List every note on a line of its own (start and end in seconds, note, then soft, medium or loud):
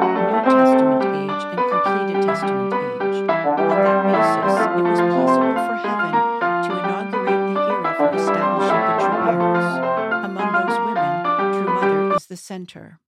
0.00 0.16 F#2 medium
0.00 0.16 F#3 loud
0.00 0.13 F#3 medium
0.00 0.13 F#4 medium
0.00 0.13 F#5 medium
0.15 0.30 G2 medium
0.15 0.30 G3 medium
0.15 0.39 A3 medium
0.15 0.39 A4 medium
0.15 0.39 A5 medium
0.31 0.37 A2 medium
0.31 0.37 A3 medium
0.43 0.98 C3 medium
0.43 0.67 C4 medium
0.43 0.97 C4 loud
0.43 0.67 C5 medium
0.43 0.67 C6 medium
0.72 0.95 A3 medium
0.72 0.95 A4 medium
0.72 0.96 A5 medium
1.00 1.24 G3 loud
1.00 1.24 G4 medium
1.00 1.24 G5 medium
1.28 1.52 D4 medium
1.28 1.52 D5 medium
1.28 1.52 D6 medium
1.57 1.69 B3 medium
1.57 1.69 B4 medium
1.57 1.69 B5 medium
1.71 1.83 D4 medium
1.71 1.83 D5 medium
1.71 1.83 D6 medium
1.85 2.09 G3 medium
1.85 2.09 G4 medium
1.85 2.09 G5 medium
2.14 2.26 G3 medium
2.14 2.26 G4 medium
2.14 2.26 G5 medium
2.28 2.40 E3 medium
2.28 2.40 E4 medium
2.28 2.40 E5 medium
2.42 2.66 G3 medium
2.42 2.66 G4 medium
2.42 2.66 G5 medium
2.72 2.95 B3 medium
2.72 2.95 B4 medium
2.72 2.95 B5 medium
3.00 3.23 G3 medium
3.00 3.23 G4 medium
3.00 3.24 G5 medium
3.28 3.40 E3 medium
3.28 3.40 E4 medium
3.28 3.40 E5 medium
3.44 3.57 D3 medium
3.44 3.56 D4 medium
3.57 3.72 E3 medium
3.57 3.68 G3 medium
3.57 3.72 E4 medium
3.57 3.69 G4 medium
3.57 3.69 G5 medium
3.71 3.98 G2 medium
3.71 3.98 G3 loud
3.71 3.82 E4 medium
3.71 3.83 E5 medium
3.71 3.83 E6 medium
3.85 4.09 C4 medium
3.85 4.09 C5 medium
3.85 4.09 C6 medium
4.00 4.13 G2 medium
4.00 4.13 G3 loud
4.13 4.41 A2 medium
4.13 4.36 E3 medium
4.13 4.40 A3 loud
4.13 4.37 E4 medium
4.13 4.37 E5 medium
4.42 4.56 G2 medium
4.42 4.55 G3 loud
4.42 4.54 C4 medium
4.42 4.54 C5 medium
4.42 4.54 C6 medium
4.56 4.64 A2 medium
4.56 4.80 F3 medium
4.56 4.63 A3 loud
4.56 4.80 F4 medium
4.56 4.80 F5 medium
4.71 5.10 F3 medium
4.71 5.10 F4 medium
4.85 4.96 A3 medium
4.85 4.97 A4 medium
4.85 4.97 A5 medium
4.98 5.22 F3 loud
4.98 5.22 F4 medium
4.98 5.22 F5 medium
5.14 5.53 C3 medium
5.14 5.53 C4 medium
5.27 5.39 C4 medium
5.27 5.39 C5 medium
5.27 5.39 C6 medium
5.41 5.53 A3 medium
5.41 5.53 A4 medium
5.41 5.53 A5 medium
5.56 5.79 F4 medium
5.56 5.79 F5 medium
5.56 5.79 F6 medium
5.84 5.96 G#3 medium
5.84 5.96 G#4 medium
5.84 5.96 G#5 medium
5.99 6.10 F4 medium
5.99 6.10 F5 medium
5.99 6.10 F6 medium
6.13 6.36 A#3 medium
6.13 6.36 A#4 medium
6.13 6.36 A#5 medium
6.41 6.64 F3 medium
6.41 6.64 F4 medium
6.41 6.65 F5 medium
6.70 6.81 D4 medium
6.70 6.81 D5 medium
6.70 6.82 D6 medium
6.83 7.07 G3 medium
6.83 7.07 G4 medium
6.83 7.07 G5 medium
7.13 7.24 B3 medium
7.13 7.24 B4 medium
7.13 7.24 B5 medium
7.27 7.50 G3 medium
7.27 7.50 G4 medium
7.27 7.50 G5 medium
7.55 7.67 D4 medium
7.55 7.67 D5 medium
7.55 7.67 D6 medium
7.69 7.81 B3 medium
7.69 7.81 B4 medium
7.69 7.81 B5 medium
7.84 8.07 E4 medium
7.84 8.07 E5 medium
7.84 8.08 E6 medium
7.99 8.05 D3 medium
7.99 8.05 D4 medium
8.12 8.26 E3 medium
8.12 8.24 G3 medium
8.12 8.26 E4 medium
8.12 8.24 G4 medium
8.12 8.24 G5 medium
8.27 8.53 G2 medium
8.27 8.53 G3 medium
8.27 8.38 E4 medium
8.27 8.38 E5 medium
8.27 8.38 E6 medium
8.41 8.64 C4 medium
8.41 8.64 C5 medium
8.41 8.64 C6 medium
8.56 8.69 G2 medium
8.56 8.68 G3 loud
8.69 8.98 A2 medium
8.69 8.92 E3 medium
8.69 8.98 A3 loud
8.69 8.93 E4 medium
8.69 8.93 E5 medium
8.98 9.11 G2 medium
8.98 9.11 G3 loud
8.98 9.09 C4 medium
8.98 9.09 C5 medium
8.98 9.10 C6 medium
9.12 9.27 A2 medium
9.12 9.35 F3 medium
9.12 9.26 A3 loud
9.12 9.35 F4 medium
9.12 9.35 F5 medium
9.27 9.69 F3 medium
9.27 9.69 F4 medium
9.40 9.51 A3 medium
9.40 9.52 A4 medium
9.40 9.52 A5 medium
9.54 9.77 F3 medium
9.54 9.78 F4 loud
9.54 9.78 F5 medium
9.69 10.08 C3 medium
9.69 10.08 C4 medium
9.82 9.94 C4 medium
9.82 9.94 C5 medium
9.82 9.94 C6 medium
9.97 10.08 A3 medium
9.97 10.08 A4 medium
9.97 10.09 A5 medium
10.11 10.34 F4 medium
10.11 10.34 F5 medium
10.11 10.34 F6 medium
10.39 10.51 G#3 medium
10.39 10.51 G#4 medium
10.39 10.51 G#5 medium
10.53 10.65 F4 medium
10.53 10.65 F5 medium
10.53 10.65 F6 medium
10.67 10.91 A#3 medium
10.67 10.91 A#4 medium
10.67 10.91 A#5 medium
10.96 11.19 F3 medium
10.96 11.19 F4 medium
10.96 11.19 F5 medium
11.24 11.36 D4 medium
11.24 11.36 D5 medium
11.24 11.36 D6 medium
11.38 11.62 G3 medium
11.38 11.62 G4 medium
11.38 11.62 G5 medium
11.67 11.79 B3 medium
11.67 11.79 B4 medium
11.67 11.79 B5 medium
11.82 12.05 G3 medium
11.82 12.05 G4 medium
11.82 12.05 G5 loud
12.10 12.18 D4 medium
12.10 12.18 D5 medium
12.10 12.18 D6 medium